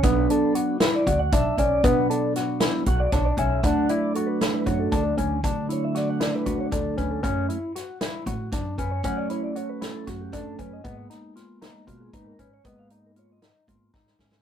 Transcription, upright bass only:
\new Staff \with { instrumentName = "Upright bass" } { \clef bass \time 7/8 \key b \minor \tempo 4 = 116 b,,8 r4. d,8 b,,8 b,,8 | b,2 b,,8 b,,8 b,,8 | d,8 r4. fis,8 d,8 d,8 | d2 d,8 d,8 d,8 |
fis,8 r4. a,8 fis,8 fis,8 | fis2 fis,8 fis,8 fis,8 | gis,8 r4. b,8 gis,8 gis,8 | gis,2 gis,8 gis,8 gis,8 | }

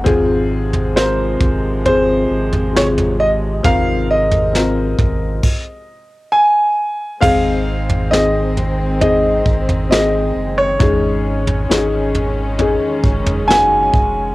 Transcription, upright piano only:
<<
  \new Staff \with { instrumentName = "Upright piano" } { \time 4/4 \key aes \mixolydian \tempo 4 = 67 << { <des'' ges''>16 r2. r8. | r1 | r1 | r1 | } \\ { <c' f' aes'>4 <c' f' bes'>4 <c' f' aes'>4 <c f' aes'>4 | <c' f' bes'>4 <c' f' bes'>4 r2 | <c' ees' aes'>4 <c' ees' aes'>4 <c' ees' aes'>4 <c' ees' aes'>4 | <des' ees' aes'>4 <des' ees' aes'>4 <des' ees' aes'>4 <des' ees' ges'>4 | } >> }
  \new Staff \with { instrumentName = "Upright piano" } { \clef bass \time 4/4 \key aes \mixolydian aes,4. r2 r8 | aes,4. r2 r8 | aes,4. r2 r8 | aes,4. r2 r8 | }
>>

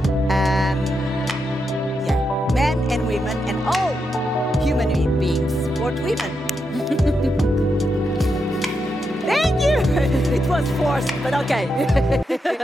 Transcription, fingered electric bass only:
\new Staff \with { instrumentName = "Fingered electric bass" } { \clef bass \time 6/8 \key c \lydian \tempo 4. = 49 c,2~ c,8 r8 | b,,4. dis,4 cis,8 | d,2~ d,8 fis,,8 | g,,4. b,,4 b,,8 |
c,2~ c,8 bes,,8 | }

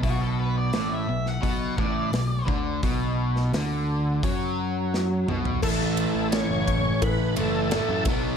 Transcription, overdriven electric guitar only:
\new Staff \with { instrumentName = "Overdriven electric guitar" } { \clef bass \time 4/4 \key a \mixolydian \tempo 4 = 86 b,4 a,8 b,8 b,8 a,8 b,8 d8 | b,4 d4 fis4. b,8 | <a, e a>2~ <a, e a>8 <a, e a>8 <a, e a>8 <b, fis b>8 | }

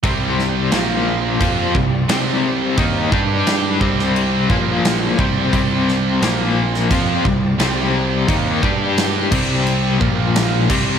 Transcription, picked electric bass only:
\new Staff \with { instrumentName = "Picked electric bass" } { \clef bass \time 4/4 \key c \minor \tempo 4 = 87 c,4 bes,,4 f,8 c,8 c,4 | ees,8 g,4 c,4 bes,,4 c,8 | c,4 bes,,4 f,8 c,8 c,4 | ees,8 g,4 c,4 bes,,4 c,8 | }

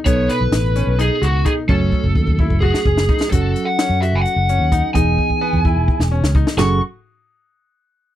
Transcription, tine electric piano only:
\new Staff \with { instrumentName = "Tine electric piano" } { \time 7/8 \key fis \dorian \tempo 4 = 129 <b, b dis' a'>2.~ <b, b dis' a'>8 | <fis a cis' fis'>2.~ <fis a cis' fis'>8 | <fis cis' fis' a'>2.~ <fis cis' fis' a'>8 | <e b dis' gis'>2.~ <e b dis' gis'>8 |
<fis cis' gis' a'>8 r2. | }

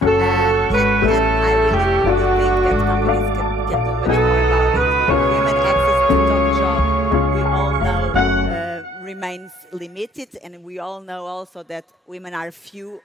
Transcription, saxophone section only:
\new Staff \with { instrumentName = "Saxophone section" } { \time 6/8 \key fis \minor \tempo 4. = 59 << { a'4 b'8 a'4 g'8 | fis'2 r4 | a'4 b'8 cis''4.~ | cis''2~ cis''8 r8 |
fis''8 r2 r8 | } \\ { <cis' fis'>4. <cis' e'>4. | <a d'>2 r4 | <dis' fis'>4. <eis' gis'>4.~ | <eis' gis'>2~ <eis' gis'>8 r8 |
r2. | } >> }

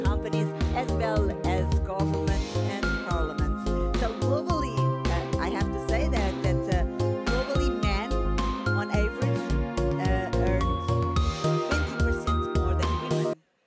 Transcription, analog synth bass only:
\new Staff \with { instrumentName = "Analog synth bass" } { \clef bass \time 4/4 \key aes \major \tempo 4 = 108 ees,16 r16 ees16 r16 ees,16 r16 ees,16 r16 ees,16 r16 ees,16 ees,16 ees,16 r16 ees16 r16 | aes,,16 r16 aes,16 r16 aes,,16 r16 aes,,16 r16 aes,,16 r16 aes,,16 aes,,16 aes,,16 r16 aes,16 r16 | c,16 r16 c16 r16 c,16 r16 c,16 r16 c,16 r16 c,16 c,16 c,16 r16 c16 r16 | aes,,16 r16 aes,16 r16 aes,,16 r16 aes,,16 r16 aes,,16 r16 aes,,16 aes,,16 aes,,16 r16 aes,16 r16 |
bes,,16 r16 bes,16 r16 bes,,16 r16 bes,,16 r16 bes,,16 r16 bes,,16 bes,,16 bes,,16 r16 bes,16 r16 | ees,16 r16 ees16 r16 ees,16 r16 ees,16 r16 ees,16 r16 ees,16 ees,16 ees,16 r16 ees16 r16 | }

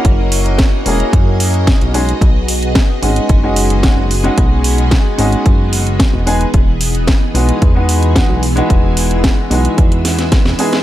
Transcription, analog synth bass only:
\new Staff \with { instrumentName = "Analog synth bass" } { \clef bass \time 4/4 \key e \lydian \tempo 4 = 111 fis,,4 r8 e,,16 r16 fis,4 r16 b,,8 r16 | b,,4 r8 gis,,16 r16 fis,,4 r16 fis,,8 r16 | b,,4 r8 gis,,16 r16 fis,,4 r16 e,,8 r16 | e,,4 r8 b,,16 r16 e,4 r16 b,,8 r16 |
e,,4 r8 b,,16 r16 e,4 r16 e,,16 r8 | }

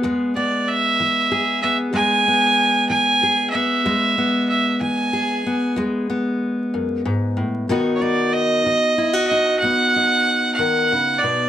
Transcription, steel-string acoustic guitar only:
\new Staff \with { instrumentName = "Steel-string acoustic guitar" } { \clef bass \time 12/8 \key e \major \tempo 4. = 62 << { <gis b>8 b4. gis'8 b8 gis8 b4. gis'8 b8 | gis8 b4. gis'8 b8 gis8 b2~ b8 | <dis b dis' fis'>8 dis'4. e'16 fis'16 dis'8 b8 dis'2~ dis'8 | } \\ { e,4 r8 e4 r8 e,4 r8 e4 r8 | e,4 r8 e4 r8 e,4 r8 fis,8 gis,8 a,8 | b,4 r8 dis4 r8 b,4 r8 dis8 cis8 b,8 | } >> }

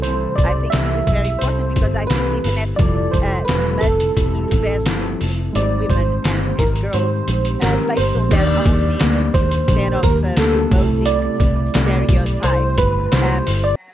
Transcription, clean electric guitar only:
\new Staff \with { instrumentName = "Clean electric guitar" } { \time 4/4 \key c \major \tempo 4 = 87 <c e g c' e' a'>8 <g c' e' a'>8 <c e g c' e' a'>8 <g c' e' a'>8 <g c' e' a'>8 <g c' e' a'>8 <c e g c' e' a'>8 <g c' e' a'>8 | <f g c' e' a'>8 <c' e' a'>8 <f g c' e' a'>8 <c' e'>8 <g c' e' a'>8 <c' e' a'>8 <f g c' e' a'>8 <c' e' a'>8 | <aes, ees g c' ees'>8 <g c' ees'>8 <ees g c' ees'>8 <g c'>8 <ees g c' ees'>8 <g c' ees'>8 <aes, ees g c' ees'>8 <g c' ees'>8 | <ees g bes d'>8 <g bes d'>8 <g bes d'>8 <g bes d'>8 <ees g bes d'>8 <g bes d'>8 <g bes d'>8 <g a e'>8 |
<c g a e'>8 <g a e'>8 <c g a e'>8 <g a e'>8 <c g a e'>8 <g a e'>8 <c g a e'>8 <g a e'>8 | }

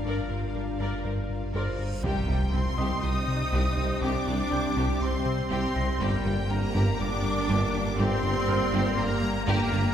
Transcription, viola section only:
\new Staff \with { instrumentName = "Viola section" } { \time 4/4 \key c \minor \tempo 4 = 121 bes'8 bes'8 bes'8 bes'8 bes'8 r8 bes'8 r8 | g4 c'4 ees'2 | d'2 c'4 c'4 | g4 bes4 d'2 |
c'2 bes4 bes4 | }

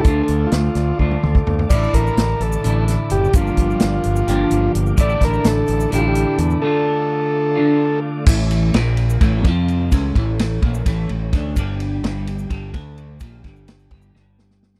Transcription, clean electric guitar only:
\new Staff \with { instrumentName = "Clean electric guitar" } { \clef bass \time 7/8 \tempo 4 = 128 <d a d' f'>2 <d a d' f'>4. | <a, d a d' e'>2 <a, d a d' e'>4. | <g, d f bes d' g'>2 <g, d f bes d' g'>4. | <a, d a d' e'>2 <a, d a d' e'>4. |
<d a d' f'>2 <d a d' f'>4. | <a, e a>4 <bes, f bes>4 <a, e a>8 <f c' f'>4 | <cis gis cis'>8 <a, e a>4 <bes, f bes>8 <a, e a>8 <a, e>8 <d a d'>8 | <g, d g>4 <g, d g>4 <g, d g>8 <d a d'>4 |
<bes, f bes>8 <g, d g>4 <g, d g>8 <g, d g>4. | }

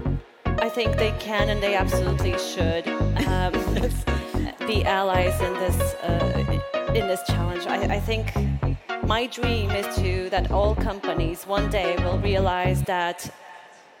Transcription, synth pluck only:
\new Staff \with { instrumentName = "Synth pluck" } { \time 4/4 \key cis \mixolydian \tempo 4 = 112 r8. <ais eis' fis' cis''>8 r8 <ais eis' fis' cis''>8 r8. <ais eis' fis' cis''>8 r8 | r16 <ais dis' fis' cis''>8 r8 <ais dis' fis' cis''>8 r8. <ais dis' fis' cis''>8 r8 <ais dis' fis' cis''>8 | r8 <b eis' cis''>8 r8 <b eis' cis''>16 r16 <eis' cis''>16 <b eis' dis''>4 r8. | r8 <b eis' cis''>8 r8 <b eis' cis''>16 r16 <eis' cis''>16 <b eis' cis''>4 r8. |
r8 <ais fis' eis''>8 r8 <ais fis' eis''>16 r16 <fis' eis''>16 <ais fis' dis''>4 r8. | r8 <cis' fis' dis''>8 r8 <cis' fis' dis''>16 r16 <fis' cis''>16 <cis' fis' dis''>4 r8. | }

